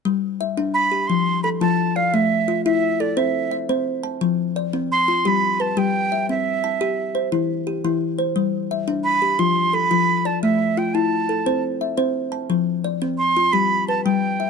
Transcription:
X:1
M:12/8
L:1/8
Q:3/8=116
K:Gmix
V:1 name="Flute"
z4 b2 c'2 b a2 f | e3 e2 d e2 z4 | z4 c'2 b2 a g3 | e6 z6 |
z4 b2 c'2 b3 a | e2 g a4 z4 z | z4 c'2 b2 a g3 |]
V:2 name="Kalimba"
z2 e3 G2 z A F2 d- | d z F3 A c2 e c2 a- | a z d3 F G2 B G2 e- | e z a3 c E2 G E2 c- |
c z e3 G F2 A F2 d- | d z F3 A c2 e c2 a- | a z d3 F G2 B3 e |]
V:3 name="Kalimba" clef=bass
G,2 z D2 z F,2 z F,2 z | A,2 z E2 z C2 z C2 z | F,2 z C2 z G,2 z G,2 z | C2 z G2 z E,2 z E,2 z |
G,2 z D2 z F,2 z F,2 z | A,2 z E2 z C2 z C2 z | F,2 z C2 z G,2 z G,2 z |]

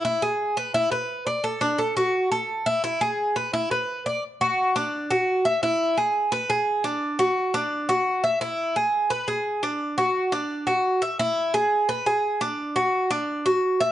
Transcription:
X:1
M:4/4
L:1/8
Q:1/4=172
K:Dlyd
V:1 name="Cuban tres"
E G2 B E B2 d | A D A F2 A2 E | E G2 B E B2 d | z F2 D2 F2 e |
E2 G2 B G2 D- | D F2 D2 F2 e | E2 G2 B G2 D- | D F2 D2 F2 e |
E2 G2 B G2 D- | D F2 D2 F2 e |]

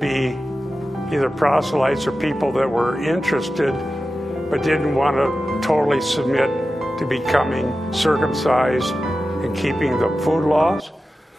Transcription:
X:1
M:4/4
L:1/8
Q:1/4=133
K:C
V:1 name="Grand piano"
[Gg]3 [Ff] [Gg]3 [cc'] | [Bb]2 [Aa]2 [Gg]2 [Bb]2 | [Gg]3 [Ff] [Gg]3 [cc'] | [cc']2 [Bb]2 [Aa]2 [cc']2 |
[Aa]3 [Gg] [Aa]3 [dd'] | [Bb]3 [Aa] [Bb]3 [dd'] |]
V:2 name="Grand piano" clef=bass
(3C,, G, E (3G, F, G, (3G,, G, E (3G, F, G, | (3D,, G, D (3G, F, G, (3D, G, D (3G, F, G, | (3E,, G, C (3G, F, G, (3E,, E, C (3G, F, G, | (3A,, C E (3C B, C (3E, C E (3C B, C |
(3F,, A, C (3A, G, A, (3F,, D, C (3A, G, A, | (3F,, G, D (3G, F, G, (3F,, D, D (3G, F, G, |]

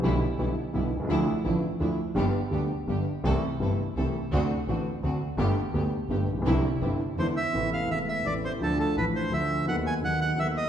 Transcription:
X:1
M:3/4
L:1/16
Q:1/4=169
K:Gmix
V:1 name="Bandoneon"
z12 | z12 | z12 | z12 |
z12 | z12 | z8 c2 e2- | [K:Ddor] e2 f2 e2 e2 d2 c2 |
A2 A2 B2 c2 e4 | ^f2 ^g2 f2 f2 e2 ^d2 |]
V:2 name="Vibraphone"
G4 z8 | z12 | z12 | z12 |
z12 | z12 | z12 | [K:Ddor] z12 |
z12 | z12 |]
V:3 name="String section"
[G,B,E]2 z2 [G,B,E]2 z2 [G,B,E]2 z2 | [F,DE]2 z2 [F,DE]2 z2 [F,DE]2 z2 | [B,DG]2 z2 [B,DG]2 z2 [B,DG]2 z2 | [CEA]2 z2 [CEA]2 z2 [CEA]2 z2 |
[CD^F]2 z2 [CDF]2 z2 [CDF]2 z2 | [A,B,G]2 z2 [A,B,G]2 z2 [A,B,G]2 z2 | [CDE]2 z2 [CDE]2 z2 [^G,DE]2 z2 | [K:Ddor] z12 |
z12 | z12 |]
V:4 name="Grand piano" clef=bass
[B,,,B,,D,G,B,E]2 z2 [B,,,B,,D,G,B,E]2 z2 [B,,,B,,D,G,B,E]2 z/2 B,,,/2 C,,/2 _D,,/2 | [D,,D,F,A,E]2 z2 [A,,,A,,D,F,A,E]2 z2 [D,,D,F,A,E]2 z2 | [G,,,G,,D,G,B,G]2 z2 [D,,D,G,B,G]2 z2 [G,,,G,,D,G,B,G]2 z2 | [C,,C,E,A,CG]2 z2 [G,,,G,,E,A,CG]2 z2 [C,,C,E,A,CG]2 z2 |
[D,,D,A,C^F]2 z2 [A,,,A,,D,A,CF]2 z2 [D,,D,A,CF]2 z2 | [G,,,G,,D,A,B,G]2 z2 [D,,D,A,B,G]2 z2 [G,,,G,,D,A,B,G]2 z/2 A,,,/2 _B,,,/2 =B,,,/2 | [C,,C,D,G,CE]2 z2 [G,,,G,,D,G,CE]2 z2 [E,,D,E,^G,B,E]2 z2 | [K:Ddor] [A,,,A,,C,A,B,E]4 [E,,,E,,C,A,B,]4 [A,,,A,,C,A,B,E]4 |
[D,,D,F,A,DA]4 [A,,,A,,F,A,DA]4 [D,,D,F,A,DA]4 | [^D,,^D,^F,B,^DA]4 [D,,D,F,B,DA]4 [D,,D,F,B,DA]4 |]
V:5 name="Double bass" clef=bass
B,,,2 z2 B,,,2 z2 B,,,2 C,,2 | D,,2 z2 A,,,2 z2 D,,2 z2 | G,,,2 z2 D,,2 z2 G,,,2 z2 | C,,2 z2 G,,,2 z2 C,,2 z2 |
D,,2 z2 A,,,2 z2 D,,2 z2 | G,,,2 z2 D,,2 z2 G,,,2 _B,,,2 | C,,2 z2 G,,,2 z2 E,,2 z2 | [K:Ddor] A,,,4 E,,,4 A,,,4 |
D,,4 A,,,4 D,,4 | ^D,,4 D,,4 D,,4 |]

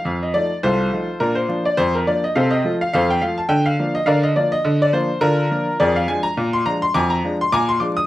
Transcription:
X:1
M:2/4
L:1/16
Q:"Swing 16ths" 1/4=104
K:Bb
V:1 name="Upright piano"
f e d2 [FAc]4 | [DFB] c2 d c B d e | [Acf] e2 f [Acf] g f a | g f2 e [Bdf] e d e- |
e d c2 [DFB]4 | [K:Bbmix] [ABd] f a b2 c' b c' | [abd'] b2 c' [abd'] c' d' e' |]
V:2 name="Upright piano" clef=bass
F,,2 [F,A,E]2 C,,2 [F,A,E]2 | B,,2 [F,B,D]2 F,,2 [F,B,D]2 | C,2 [F,A,F]2 F,,2 [F,A,F]2 | D,2 [F,B,D]2 D,2 [F,B,D]2 |
D,2 [F,B,D]2 D,2 [F,B,D]2 | [K:Bbmix] F,,2 [F,A,D]2 B,,2 [F,A,D]2 | F,,2 [F,A,D]2 B,,2 [F,A,D]2 |]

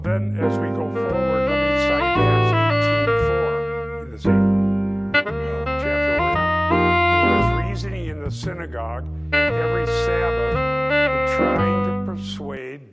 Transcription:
X:1
M:4/4
L:1/16
Q:"Swing" 1/4=115
K:Eb
V:1 name="Tenor saxophone"
z6 B,2 C2 D4 F2 | _G2 =E2 D2 B,8 z2 | z6 D3/2 A,/2 B,2 C2 D2 F2 | E2 F8 z6 |
z6 D2 B,2 B,6 | C2 D2 C4 =B,4 z4 |]
V:2 name="Upright piano"
z2 [G,CFB]6 z8 | [=A,DG=B]2 z12 z2 | [G,CFB]8- [G,CFB]2 z6 | z2 [F,B,EG]2 z2 [A,_CDG]2 z8 |
z16 | z6 [G,_CDF]2 z8 |]
V:3 name="Upright bass" clef=bass
A,,,8 C,,8 | =A,,,8 D,,8 | G,,,6 z2 D,,6 E,,2 | F,,8 B,,,4- (3B,,,2 F,,2 B,,2 |
E,,8 B,,,8 | D,,8 G,,,8 |]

